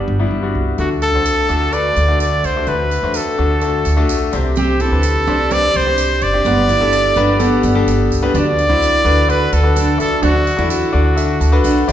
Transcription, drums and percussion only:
0.78 tambourine
1.02 tambourine
1.26 tambourine
1.49 tambourine
1.73 tambourine
1.96 tambourine
2.20 tambourine
2.44 tambourine
2.67 tambourine
2.91 tambourine
3.14 tambourine
3.61 tambourine
3.85 tambourine
4.09 tambourine
4.33 tambourine
4.56 tambourine
4.80 tambourine
5.03 tambourine
5.51 tambourine
5.74 tambourine
5.98 tambourine
6.22 tambourine
6.45 tambourine
6.69 tambourine
6.93 tambourine
7.16 tambourine
7.40 tambourine
7.63 tambourine
7.88 tambourine
8.12 tambourine
8.35 tambourine
8.59 tambourine
8.82 tambourine
9.06 tambourine
9.30 tambourine
9.53 tambourine
9.77 tambourine
10.00 tambourine
10.23 tambourine
10.47 tambourine
10.70 tambourine
11.17 tambourine
11.41 tambourine
11.65 tambourine
11.89 tambourine

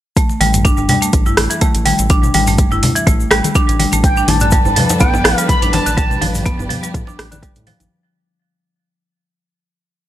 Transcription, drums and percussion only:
0.17 kick, closed hi-hat, shaker
0.29 muted conga, shaker
0.41 open hi-hat, high conga
0.54 closed hi-hat, mid tom, high conga, shaker
0.65 kick, closed hi-hat, muted conga, shaker
0.77 mid tom, shaker
0.89 open hi-hat, muted conga, low conga
1.02 closed hi-hat, shaker
1.13 kick, closed hi-hat, shaker
1.26 mid tom, shaker
1.37 cross-stick, open hi-hat, muted conga
1.51 closed hi-hat, shaker
1.61 kick, closed hi-hat, high conga, shaker
1.75 closed hi-hat, muted conga, shaker
1.86 open hi-hat, high conga
1.99 closed hi-hat, muted conga, shaker
2.10 kick, closed hi-hat, shaker
2.23 muted conga, low conga, shaker
2.34 open hi-hat, high conga
2.47 mid tom, open hi-hat, high conga, shaker
2.58 kick, closed hi-hat, muted conga, shaker
2.72 mid tom, shaker
2.83 open hi-hat, muted conga, low conga
2.96 closed hi-hat, shaker
3.07 kick, closed hi-hat, muted conga, high conga, shaker
3.20 shaker
3.31 cross-stick, open hi-hat, muted conga
3.44 closed hi-hat, high conga, shaker
3.55 kick, closed hi-hat, shaker
3.69 closed hi-hat, muted conga, shaker
3.80 open hi-hat, high conga
3.92 closed hi-hat, muted conga, high conga, shaker
4.04 kick, closed hi-hat, shaker
4.17 muted conga, shaker
4.28 open hi-hat, djembe slap, high conga, djembe tone
4.40 closed hi-hat, mid tom, high conga, shaker
4.51 kick, closed hi-hat, muted conga, shaker
4.65 mid tom, djembe tone, shaker
4.76 open hi-hat, muted conga, low conga
4.89 closed hi-hat, djembe slap, shaker
5.00 kick, closed hi-hat, djembe tone, shaker
5.14 mid tom, djembe slap, shaker
5.25 cross-stick, open hi-hat, muted conga, djembe tone
5.38 closed hi-hat, shaker
5.49 kick, closed hi-hat, high conga, shaker
5.62 closed hi-hat, muted conga, djembe tone, shaker
5.73 open hi-hat, djembe slap, high conga
5.86 closed hi-hat, muted conga, shaker
5.98 kick, closed hi-hat, shaker
6.11 muted conga, low conga, shaker
6.21 open hi-hat, djembe slap, high conga, djembe tone
6.35 mid tom, open hi-hat, high conga, shaker
6.45 kick, closed hi-hat, shaker
6.59 mid tom, djembe tone, shaker
6.70 open hi-hat, muted conga, low conga
6.83 closed hi-hat, shaker
6.94 kick, closed hi-hat, muted conga, high conga, shaker
7.07 djembe slap, shaker
7.19 cross-stick, open hi-hat, muted conga
7.32 closed hi-hat, djembe tone, high conga, shaker
7.43 kick, closed hi-hat, shaker
7.56 closed hi-hat, muted conga, djembe tone, shaker
7.67 open hi-hat, djembe slap, high conga
7.80 closed hi-hat, muted conga, djembe tone, high conga, shaker

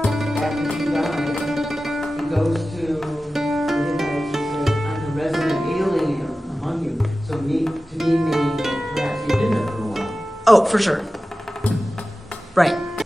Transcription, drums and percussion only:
0.04 riq, darbuka dum
0.20 riq
0.37 riq, darbuka tek
0.69 riq, darbuka tek
1.04 riq, darbuka ka
1.36 riq, darbuka tek
1.70 darbuka tek
1.87 darbuka ka
2.03 riq, darbuka tek
2.19 darbuka ka
2.36 darbuka dum
3.03 darbuka tek
3.36 darbuka ka
3.68 darbuka tek
4.35 darbuka ka
4.67 darbuka dum
4.84 darbuka ka
5.34 darbuka tek
5.67 darbuka ka
5.99 darbuka tek
6.67 darbuka ka
7.00 darbuka dum
7.16 darbuka ka
7.33 darbuka tek
7.67 darbuka tek
8.00 darbuka ka
8.34 darbuka tek
9.00 darbuka ka
9.33 darbuka dum
9.51 darbuka ka
9.68 darbuka tek
10.01 darbuka tek
10.34 darbuka ka
10.66 darbuka tek
10.99 darbuka tek
11.07 darbuka ka
11.14 darbuka tek
11.23 darbuka ka
11.31 darbuka tek
11.40 darbuka ka
11.48 darbuka tek
11.56 darbuka ka
11.64 riq, darbuka dum
11.82 darbuka ka
11.98 riq, darbuka tek
12.31 riq, darbuka tek
12.65 riq, darbuka ka
12.98 riq, darbuka tek

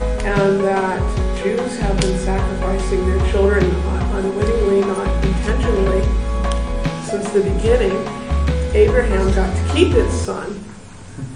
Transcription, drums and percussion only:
0.18 darbuka tek
0.36 snare, open hi-hat, darbuka tek
0.76 ride, darbuka tek
0.99 kick, darbuka tek
1.17 kick, ride, darbuka tek
1.58 ride, darbuka tek
1.81 snare, darbuka tek
1.98 snare, ride, darbuka tek
2.38 kick, ride, darbuka tek
2.62 darbuka tek
2.79 ride, darbuka tek
3.20 kick, ride, darbuka tek
3.43 darbuka tek
3.60 snare, ride, darbuka tek
4.01 kick, ride, darbuka tek
4.24 darbuka tek
4.42 kick, ride, darbuka tek
4.82 ride, darbuka tek
5.05 snare, darbuka tek
5.22 snare, ride, darbuka tek
5.45 ride
5.63 kick, ride, darbuka tek
5.86 snare, darbuka tek
6.03 kick, ride, darbuka tek
6.44 ride, darbuka tek
6.67 darbuka tek
6.84 snare, open hi-hat, darbuka tek
7.25 ride, darbuka tek
7.48 kick, darbuka tek
7.66 kick, ride, darbuka tek
8.06 ride, darbuka tek
8.29 snare, darbuka tek
8.47 snare, ride, darbuka tek
8.88 kick, ride, darbuka tek
9.11 darbuka tek
9.28 kick, ride, darbuka tek
9.69 ride, darbuka tek
9.91 kick, ride, darbuka tek
10.11 darbuka tek

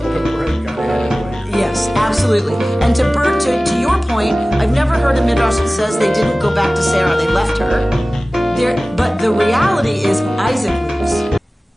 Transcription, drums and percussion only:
0.04 high bongo, high conga, maracas
0.25 high bongo, high conga, high timbale, low timbale, short guiro, maracas
0.47 high bongo, high conga, high timbale, short guiro, maracas
0.68 high bongo, high conga, high timbale, long guiro, maracas
0.89 high conga
1.10 high bongo, low bongo, high conga, high timbale, low timbale, short guiro, maracas
1.32 high bongo, short guiro, maracas
1.53 high bongo, high conga, high timbale, long guiro, maracas
1.75 high bongo, high conga
1.96 high bongo, high conga, high timbale, low timbale, short guiro, maracas
2.17 high bongo, high conga, high timbale, short guiro, maracas
2.39 high bongo, high conga, long guiro, maracas
2.60 high conga, high timbale
2.81 high bongo, low bongo, high conga, high timbale, low timbale, short guiro, maracas
3.02 high bongo, high conga, short guiro, maracas
3.23 high bongo, high conga, high timbale, long guiro, maracas
3.45 high bongo, high conga
3.66 high bongo, high conga, high timbale, low timbale, short guiro, maracas
3.87 high bongo, high conga, high timbale, short guiro, maracas
4.09 high bongo, high conga, high timbale, long guiro, maracas
4.30 high conga, maracas
4.51 high bongo, low bongo, high conga, high timbale, low timbale, short guiro, maracas
4.73 high bongo, high conga, short guiro, maracas
4.94 high bongo, high timbale, long guiro, maracas
5.15 high bongo, high conga, maracas
5.36 high bongo, high conga, high timbale, low timbale, short guiro, maracas
5.58 high bongo, high conga, high timbale, short guiro, maracas
5.79 high bongo, high conga, long guiro, maracas
6.01 high conga, high timbale
6.22 high bongo, low bongo, high conga, high timbale, low timbale, short guiro, maracas
6.43 high bongo, high conga, short guiro, maracas
6.64 high bongo, high timbale, long guiro, maracas
6.85 high bongo, high conga, maracas
7.06 high bongo, high conga, high timbale, low timbale, short guiro, maracas
7.28 high bongo, high timbale, short guiro, maracas
7.49 high bongo, high conga, high timbale, long guiro, maracas
7.71 high conga, maracas
7.92 high bongo, low bongo, high conga, high timbale, low timbale, short guiro, maracas
8.13 high bongo, high conga, short guiro, maracas
8.34 high bongo, high timbale, long guiro, maracas
8.56 high bongo, high conga, maracas
8.76 high bongo, high conga, high timbale, low timbale, short guiro, maracas
8.98 high bongo, high conga, high timbale, short guiro, maracas
9.19 high bongo, high conga, long guiro, maracas
9.41 high conga, high timbale, maracas
9.61 high bongo, low bongo, high conga, high timbale, low timbale, short guiro, maracas
9.83 high bongo, high conga, short guiro, maracas
10.04 high bongo, high timbale, long guiro, maracas
10.25 high bongo, high conga
10.47 high bongo, high conga, high timbale, low timbale, short guiro, maracas
10.67 high bongo, high conga, high timbale, short guiro, maracas
10.89 high bongo, high conga, high timbale, long guiro, maracas
11.11 high conga
11.31 high bongo, low bongo, high conga, high timbale, short guiro, maracas

